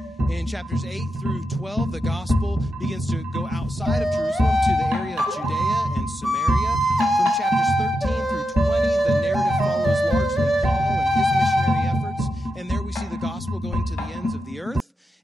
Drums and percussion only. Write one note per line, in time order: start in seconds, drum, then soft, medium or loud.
0.10 taiko high soft
0.19 taiko medium
0.19 taiko low-mid medium
0.19 taiko mid medium
0.19 taiko high medium
0.19 high woodblock soft
0.36 taiko high soft
0.47 taiko high soft
0.62 taiko high soft
0.62 high woodblock soft
0.72 taiko low-mid medium
0.72 taiko mid medium
0.72 taiko high medium
0.72 high woodblock soft
0.88 taiko high soft
0.98 taiko low-mid medium
0.98 taiko mid medium
0.98 taiko high medium
0.98 high woodblock soft
1.15 taiko low-mid medium
1.15 taiko mid medium
1.15 taiko high soft
1.15 high woodblock soft
1.25 taiko low-mid medium
1.25 taiko mid medium
1.25 taiko high medium
1.25 high woodblock soft
1.41 taiko high soft
1.51 taiko low-mid medium
1.51 taiko mid medium
1.67 taiko high soft
1.77 taiko medium
1.77 taiko low-mid medium
1.77 taiko mid medium
1.77 taiko high medium
1.77 high woodblock soft
2.04 taiko low-mid loud
2.04 taiko mid medium
2.04 taiko high medium
2.04 high woodblock soft
2.19 taiko high soft
2.29 taiko loud
2.29 taiko low-mid medium
2.29 taiko mid medium
2.29 taiko high medium
2.29 high woodblock medium
2.46 taiko high soft
2.56 taiko low-mid loud
2.56 taiko mid medium
2.56 taiko high medium
2.73 taiko high soft
2.73 high woodblock soft
2.83 taiko low-mid medium
2.83 taiko mid medium
2.83 taiko high medium
2.83 high woodblock soft
2.98 taiko low-mid medium
2.98 taiko mid medium
2.98 taiko high soft
3.09 taiko low-mid medium
3.09 taiko mid medium
3.09 taiko high medium
3.09 high woodblock soft
3.24 taiko high soft
3.24 high woodblock soft
3.34 taiko low-mid medium
3.34 taiko mid medium
3.34 taiko high medium
3.34 high woodblock medium
3.51 taiko low-mid medium
3.51 taiko mid medium
3.51 taiko high soft
3.61 taiko medium
3.61 taiko low-mid medium
3.61 taiko mid medium
3.61 taiko high medium
3.78 taiko low-mid medium
3.78 taiko mid medium
3.78 taiko high soft
3.87 taiko medium
3.87 taiko low-mid medium
3.87 taiko mid medium
3.87 taiko high medium
3.87 high woodblock soft
4.13 taiko high medium
4.13 high woodblock soft
4.29 taiko high soft
4.39 taiko loud
4.39 taiko low-mid medium
4.39 taiko mid medium
4.39 taiko high medium
4.39 high woodblock medium
4.66 taiko low-mid medium
4.66 taiko mid medium
4.66 taiko high medium
4.81 taiko low-mid medium
4.81 taiko mid medium
4.81 taiko high soft
4.81 high woodblock soft
4.91 taiko rim medium
4.91 taiko high medium
4.91 high woodblock soft
4.94 taiko rim medium
5.18 taiko rim medium
5.18 taiko high medium
5.18 high woodblock soft
5.19 taiko rim medium
5.33 taiko high soft
5.33 high woodblock soft
5.44 taiko low-mid medium
5.44 taiko mid medium
5.44 taiko high medium
5.44 high woodblock medium
5.60 taiko low-mid medium
5.60 taiko mid medium
5.60 taiko high soft
5.70 taiko low-mid medium
5.70 taiko mid medium
5.70 taiko high medium
5.85 taiko low-mid medium
5.85 taiko mid medium
5.85 taiko high soft
5.96 taiko medium
5.96 taiko high medium
5.96 high woodblock soft
6.12 taiko high soft
6.22 taiko high medium
6.22 high woodblock soft
6.38 taiko high soft
6.48 taiko medium
6.48 taiko low-mid medium
6.48 taiko mid loud
6.48 taiko high medium
6.48 high woodblock medium
6.64 taiko high soft
6.74 taiko low-mid medium
6.74 taiko mid medium
6.74 taiko high soft
6.90 taiko low-mid medium
6.90 taiko mid medium
6.90 taiko high soft
6.90 high woodblock soft
7.00 taiko rim medium
7.00 taiko high medium
7.00 high woodblock soft
7.15 taiko high soft
7.26 taiko rim medium
7.26 taiko high medium
7.26 high woodblock soft
7.41 taiko high soft
7.41 high woodblock soft
7.52 taiko low-mid medium
7.52 taiko mid medium
7.52 taiko high medium
7.52 high woodblock medium
7.67 taiko low-mid medium
7.67 taiko mid medium
7.67 taiko high soft
7.78 taiko low-mid medium
7.78 taiko mid medium
7.78 taiko high medium
7.93 taiko low-mid medium
7.93 taiko mid medium
8.04 taiko medium
8.04 taiko high medium
8.04 high woodblock soft
8.20 taiko high soft
8.31 taiko high medium
8.31 high woodblock soft
8.46 taiko high soft
8.56 taiko medium
8.56 taiko low-mid medium
8.56 taiko mid medium
8.56 taiko high medium
8.56 high woodblock medium
8.83 taiko high medium
8.98 taiko high soft
8.98 high woodblock soft
9.08 taiko low-mid loud
9.08 taiko mid loud
9.08 taiko high medium
9.08 high woodblock soft
9.34 taiko low-mid medium
9.34 taiko mid medium
9.34 taiko high medium
9.34 high woodblock soft
9.50 taiko low-mid medium
9.50 taiko mid medium
9.50 high woodblock soft
9.60 taiko low-mid medium
9.60 taiko mid loud
9.60 taiko high medium
9.60 high woodblock medium
9.76 taiko high soft
9.86 taiko low-mid medium
9.86 taiko mid loud
9.86 taiko high medium
10.02 taiko high soft
10.11 taiko medium
10.11 taiko low-mid loud
10.11 taiko mid medium
10.11 taiko high medium
10.11 high woodblock soft
10.28 taiko high soft
10.37 taiko low-mid loud
10.37 taiko mid loud
10.37 taiko high medium
10.37 high woodblock soft
10.54 taiko high soft
10.63 taiko loud
10.63 taiko low-mid medium
10.63 taiko mid medium
10.63 taiko high medium
10.63 high woodblock medium
10.79 taiko low-mid medium
10.79 taiko mid medium
10.89 taiko low-mid medium
10.89 taiko mid medium
10.89 taiko high medium
11.05 taiko high soft
11.05 high woodblock soft
11.15 taiko low-mid medium
11.15 taiko mid medium
11.15 taiko high medium
11.15 high woodblock soft
11.31 taiko low-mid medium
11.31 taiko mid medium
11.31 taiko high soft
11.41 taiko low-mid medium
11.41 taiko mid medium
11.41 taiko high medium
11.41 high woodblock soft
11.57 taiko low-mid medium
11.57 taiko mid medium
11.57 taiko high soft
11.57 high woodblock soft
11.67 taiko low-mid medium
11.67 taiko mid loud
11.67 taiko high medium
11.67 high woodblock medium
11.82 taiko low-mid medium
11.82 taiko mid medium
11.82 taiko high soft
11.92 taiko low-mid loud
11.92 taiko mid loud
11.92 taiko high medium
12.09 taiko high soft
12.18 taiko medium
12.18 taiko low-mid loud
12.18 taiko mid medium
12.18 taiko high medium
12.18 high woodblock soft
12.45 taiko high medium
12.45 high woodblock soft
12.61 taiko high soft
12.70 taiko medium
12.70 taiko low-mid medium
12.70 taiko high medium
12.70 high woodblock medium
12.96 taiko rim medium
12.96 taiko high soft
13.11 taiko high medium
13.11 high woodblock soft
13.21 taiko low-mid medium
13.21 taiko high medium
13.21 high woodblock soft
13.38 taiko low-mid medium
13.47 taiko low-mid medium
13.47 taiko high medium
13.47 high woodblock soft
13.63 taiko low-mid medium
13.63 taiko high soft
13.72 taiko loud
13.72 taiko low-mid medium
13.72 taiko high medium
13.72 high woodblock medium
13.98 taiko rim medium
13.98 taiko high medium
13.98 high woodblock soft
14.15 taiko high medium
14.15 high woodblock soft
14.24 taiko low-mid medium
14.24 taiko high medium
14.24 high woodblock soft
14.50 taiko high soft
14.66 taiko high medium
14.75 taiko loud
14.75 taiko mid medium
14.75 taiko high medium
14.75 high woodblock medium